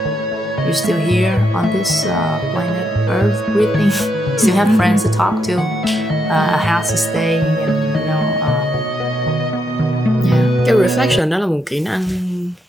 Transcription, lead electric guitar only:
0, 0, Header, 1, 2, 480
1, 0, Start_track
1, 0, Tempo, 526316
1, 1488, Time_signature, 4, 2, 24, 8
1, 10203, End_track
2, 0, Start_track
2, 0, Title_t, "Lead electric guitar"
2, 0, Program_c, 0, 29
2, 0, Note_on_c, 0, 73, 92
2, 530, Note_on_c, 0, 75, 99
2, 565, Note_off_c, 0, 73, 0
2, 769, Note_off_c, 0, 75, 0
2, 772, Note_on_c, 0, 76, 94
2, 1217, Note_off_c, 0, 76, 0
2, 1495, Note_on_c, 0, 76, 105
2, 1850, Note_off_c, 0, 76, 0
2, 1854, Note_on_c, 0, 75, 96
2, 2332, Note_on_c, 0, 73, 82
2, 2346, Note_off_c, 0, 75, 0
2, 2438, Note_off_c, 0, 73, 0
2, 2449, Note_on_c, 0, 73, 89
2, 2804, Note_off_c, 0, 73, 0
2, 2808, Note_on_c, 0, 71, 76
2, 2924, Note_off_c, 0, 71, 0
2, 2928, Note_on_c, 0, 73, 85
2, 3284, Note_off_c, 0, 73, 0
2, 3288, Note_on_c, 0, 71, 73
2, 3410, Note_off_c, 0, 71, 0
2, 3410, Note_on_c, 0, 73, 85
2, 3645, Note_off_c, 0, 73, 0
2, 3649, Note_on_c, 0, 71, 75
2, 4095, Note_off_c, 0, 71, 0
2, 5090, Note_on_c, 0, 78, 93
2, 5323, Note_off_c, 0, 78, 0
2, 5327, Note_on_c, 0, 76, 95
2, 5562, Note_off_c, 0, 76, 0
2, 5566, Note_on_c, 0, 75, 93
2, 6284, Note_on_c, 0, 73, 84
2, 6309, Note_off_c, 0, 75, 0
2, 6995, Note_off_c, 0, 73, 0
2, 7006, Note_on_c, 0, 73, 78
2, 7248, Note_on_c, 0, 75, 92
2, 7255, Note_off_c, 0, 73, 0
2, 7717, Note_off_c, 0, 75, 0
2, 7728, Note_on_c, 0, 75, 79
2, 8652, Note_off_c, 0, 75, 0
2, 9414, Note_on_c, 0, 71, 94
2, 9889, Note_off_c, 0, 71, 0
2, 9893, Note_on_c, 0, 73, 95
2, 10010, Note_on_c, 0, 75, 97
2, 10014, Note_off_c, 0, 73, 0
2, 10131, Note_on_c, 0, 73, 104
2, 10133, Note_off_c, 0, 75, 0
2, 10203, Note_off_c, 0, 73, 0
2, 10203, End_track
0, 0, End_of_file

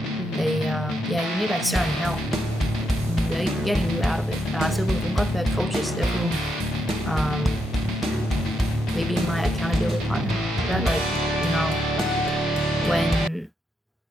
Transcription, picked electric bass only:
0, 0, Header, 1, 2, 480
1, 0, Start_track
1, 0, Key_signature, 2, "major"
1, 0, Tempo, 568720
1, 1481, Time_signature, 4, 2, 24, 8
1, 11205, End_track
2, 0, Start_track
2, 0, Title_t, "Picked electric bass"
2, 0, Program_c, 0, 34
2, 1479, Note_on_c, 0, 26, 79
2, 1633, Note_off_c, 0, 26, 0
2, 1729, Note_on_c, 0, 26, 89
2, 1880, Note_off_c, 0, 26, 0
2, 1972, Note_on_c, 0, 26, 83
2, 2123, Note_off_c, 0, 26, 0
2, 2204, Note_on_c, 0, 26, 80
2, 2357, Note_off_c, 0, 26, 0
2, 2445, Note_on_c, 0, 26, 90
2, 2598, Note_off_c, 0, 26, 0
2, 2682, Note_on_c, 0, 26, 71
2, 2836, Note_off_c, 0, 26, 0
2, 2922, Note_on_c, 0, 38, 78
2, 3076, Note_off_c, 0, 38, 0
2, 3166, Note_on_c, 0, 30, 77
2, 3319, Note_off_c, 0, 30, 0
2, 3406, Note_on_c, 0, 26, 97
2, 3559, Note_off_c, 0, 26, 0
2, 3642, Note_on_c, 0, 26, 97
2, 3796, Note_off_c, 0, 26, 0
2, 3884, Note_on_c, 0, 26, 93
2, 4038, Note_off_c, 0, 26, 0
2, 4129, Note_on_c, 0, 26, 76
2, 4281, Note_off_c, 0, 26, 0
2, 4369, Note_on_c, 0, 26, 96
2, 4522, Note_off_c, 0, 26, 0
2, 4610, Note_on_c, 0, 26, 74
2, 4763, Note_off_c, 0, 26, 0
2, 4844, Note_on_c, 0, 38, 70
2, 4999, Note_off_c, 0, 38, 0
2, 5091, Note_on_c, 0, 34, 83
2, 5244, Note_off_c, 0, 34, 0
2, 5328, Note_on_c, 0, 26, 81
2, 5482, Note_off_c, 0, 26, 0
2, 5574, Note_on_c, 0, 26, 88
2, 5726, Note_off_c, 0, 26, 0
2, 5812, Note_on_c, 0, 26, 89
2, 5964, Note_off_c, 0, 26, 0
2, 6056, Note_on_c, 0, 26, 80
2, 6208, Note_off_c, 0, 26, 0
2, 6294, Note_on_c, 0, 26, 93
2, 6446, Note_off_c, 0, 26, 0
2, 6537, Note_on_c, 0, 26, 70
2, 6689, Note_off_c, 0, 26, 0
2, 6777, Note_on_c, 0, 38, 85
2, 6929, Note_off_c, 0, 38, 0
2, 7017, Note_on_c, 0, 30, 73
2, 7169, Note_off_c, 0, 30, 0
2, 7257, Note_on_c, 0, 26, 96
2, 7409, Note_off_c, 0, 26, 0
2, 7495, Note_on_c, 0, 26, 100
2, 7648, Note_off_c, 0, 26, 0
2, 7732, Note_on_c, 0, 26, 81
2, 7885, Note_off_c, 0, 26, 0
2, 7979, Note_on_c, 0, 26, 75
2, 8130, Note_off_c, 0, 26, 0
2, 8213, Note_on_c, 0, 26, 91
2, 8366, Note_off_c, 0, 26, 0
2, 8444, Note_on_c, 0, 26, 73
2, 8600, Note_off_c, 0, 26, 0
2, 8685, Note_on_c, 0, 33, 73
2, 8839, Note_off_c, 0, 33, 0
2, 8922, Note_on_c, 0, 34, 80
2, 9078, Note_off_c, 0, 34, 0
2, 9172, Note_on_c, 0, 26, 98
2, 9393, Note_off_c, 0, 26, 0
2, 9398, Note_on_c, 0, 26, 99
2, 9630, Note_off_c, 0, 26, 0
2, 9640, Note_on_c, 0, 26, 92
2, 10098, Note_off_c, 0, 26, 0
2, 10117, Note_on_c, 0, 26, 99
2, 10348, Note_off_c, 0, 26, 0
2, 10353, Note_on_c, 0, 26, 82
2, 10585, Note_off_c, 0, 26, 0
2, 10596, Note_on_c, 0, 26, 85
2, 10826, Note_off_c, 0, 26, 0
2, 10832, Note_on_c, 0, 26, 81
2, 11062, Note_off_c, 0, 26, 0
2, 11077, Note_on_c, 0, 31, 96
2, 11205, Note_off_c, 0, 31, 0
2, 11205, End_track
0, 0, End_of_file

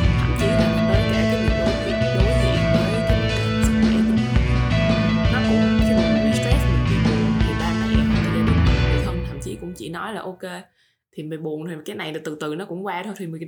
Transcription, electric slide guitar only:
0, 0, Header, 1, 2, 480
1, 0, Start_track
1, 0, Key_signature, 2, "minor"
1, 0, Tempo, 539568
1, 36, Time_signature, 4, 2, 24, 8
1, 9578, End_track
2, 0, Start_track
2, 0, Title_t, "Electric slide guitar"
2, 0, Program_c, 0, 29
2, 363, Note_on_c, 0, 76, 86
2, 514, Note_off_c, 0, 76, 0
2, 542, Note_on_c, 0, 71, 67
2, 684, Note_off_c, 0, 71, 0
2, 689, Note_on_c, 0, 76, 76
2, 837, Note_off_c, 0, 76, 0
2, 842, Note_on_c, 0, 74, 77
2, 993, Note_off_c, 0, 74, 0
2, 1010, Note_on_c, 0, 76, 70
2, 1158, Note_off_c, 0, 76, 0
2, 1172, Note_on_c, 0, 71, 68
2, 1318, Note_off_c, 0, 71, 0
2, 1335, Note_on_c, 0, 76, 72
2, 1480, Note_off_c, 0, 76, 0
2, 1489, Note_on_c, 0, 74, 79
2, 1637, Note_off_c, 0, 74, 0
2, 1659, Note_on_c, 0, 76, 71
2, 1801, Note_off_c, 0, 76, 0
2, 1822, Note_on_c, 0, 71, 59
2, 1963, Note_off_c, 0, 71, 0
2, 1973, Note_on_c, 0, 76, 83
2, 2118, Note_off_c, 0, 76, 0
2, 2134, Note_on_c, 0, 74, 76
2, 2278, Note_off_c, 0, 74, 0
2, 2288, Note_on_c, 0, 76, 80
2, 2436, Note_off_c, 0, 76, 0
2, 2447, Note_on_c, 0, 71, 84
2, 2595, Note_off_c, 0, 71, 0
2, 2612, Note_on_c, 0, 76, 69
2, 2757, Note_off_c, 0, 76, 0
2, 2775, Note_on_c, 0, 74, 72
2, 2919, Note_off_c, 0, 74, 0
2, 2933, Note_on_c, 0, 71, 89
2, 3227, Note_off_c, 0, 71, 0
2, 4200, Note_on_c, 0, 76, 89
2, 4351, Note_off_c, 0, 76, 0
2, 4359, Note_on_c, 0, 71, 74
2, 4510, Note_off_c, 0, 71, 0
2, 4527, Note_on_c, 0, 76, 74
2, 4674, Note_off_c, 0, 76, 0
2, 4677, Note_on_c, 0, 74, 76
2, 4829, Note_off_c, 0, 74, 0
2, 4841, Note_on_c, 0, 76, 76
2, 4991, Note_off_c, 0, 76, 0
2, 4997, Note_on_c, 0, 71, 70
2, 5149, Note_off_c, 0, 71, 0
2, 5168, Note_on_c, 0, 76, 83
2, 5314, Note_off_c, 0, 76, 0
2, 5336, Note_on_c, 0, 74, 75
2, 5477, Note_on_c, 0, 76, 91
2, 5479, Note_off_c, 0, 74, 0
2, 5629, Note_off_c, 0, 76, 0
2, 5640, Note_on_c, 0, 71, 72
2, 5790, Note_off_c, 0, 71, 0
2, 7706, Note_on_c, 0, 71, 78
2, 8000, Note_off_c, 0, 71, 0
2, 9578, End_track
0, 0, End_of_file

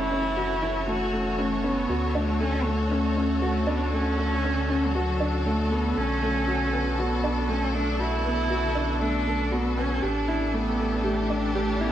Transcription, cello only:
0, 0, Header, 1, 2, 480
1, 0, Start_track
1, 0, Key_signature, 2, "minor"
1, 0, Tempo, 508475
1, 1789, Time_signature, 4, 2, 24, 8
1, 11251, End_track
2, 0, Start_track
2, 0, Title_t, "Cello"
2, 0, Program_c, 0, 42
2, 0, Note_on_c, 0, 64, 87
2, 818, Note_off_c, 0, 64, 0
2, 823, Note_on_c, 0, 66, 93
2, 1306, Note_on_c, 0, 57, 79
2, 1320, Note_off_c, 0, 66, 0
2, 1545, Note_on_c, 0, 59, 92
2, 1559, Note_off_c, 0, 57, 0
2, 2028, Note_on_c, 0, 57, 83
2, 2042, Note_off_c, 0, 59, 0
2, 2268, Note_on_c, 0, 61, 92
2, 2282, Note_off_c, 0, 57, 0
2, 2515, Note_on_c, 0, 57, 91
2, 2529, Note_off_c, 0, 61, 0
2, 3224, Note_off_c, 0, 57, 0
2, 3230, Note_on_c, 0, 57, 86
2, 3470, Note_on_c, 0, 59, 88
2, 3485, Note_off_c, 0, 57, 0
2, 3704, Note_off_c, 0, 59, 0
2, 3709, Note_on_c, 0, 61, 89
2, 4603, Note_on_c, 0, 55, 54
2, 4617, Note_off_c, 0, 61, 0
2, 4669, Note_on_c, 0, 54, 80
2, 4683, Note_off_c, 0, 55, 0
2, 5151, Note_on_c, 0, 57, 76
2, 5166, Note_off_c, 0, 54, 0
2, 5392, Note_on_c, 0, 59, 84
2, 5406, Note_off_c, 0, 57, 0
2, 5635, Note_on_c, 0, 61, 87
2, 5649, Note_off_c, 0, 59, 0
2, 6592, Note_on_c, 0, 59, 85
2, 6606, Note_off_c, 0, 61, 0
2, 7073, Note_on_c, 0, 61, 85
2, 7087, Note_off_c, 0, 59, 0
2, 7309, Note_off_c, 0, 61, 0
2, 7314, Note_on_c, 0, 62, 86
2, 7550, Note_on_c, 0, 64, 96
2, 7565, Note_off_c, 0, 62, 0
2, 8503, Note_off_c, 0, 64, 0
2, 8508, Note_on_c, 0, 62, 94
2, 8985, Note_on_c, 0, 59, 87
2, 8999, Note_off_c, 0, 62, 0
2, 9227, Note_on_c, 0, 61, 85
2, 9242, Note_off_c, 0, 59, 0
2, 9468, Note_on_c, 0, 62, 83
2, 9482, Note_off_c, 0, 61, 0
2, 9948, Note_on_c, 0, 59, 90
2, 9962, Note_off_c, 0, 62, 0
2, 10428, Note_on_c, 0, 57, 87
2, 10442, Note_off_c, 0, 59, 0
2, 10902, Note_off_c, 0, 57, 0
2, 10908, Note_on_c, 0, 57, 81
2, 11148, Note_on_c, 0, 59, 82
2, 11162, Note_off_c, 0, 57, 0
2, 11251, Note_off_c, 0, 59, 0
2, 11251, End_track
0, 0, End_of_file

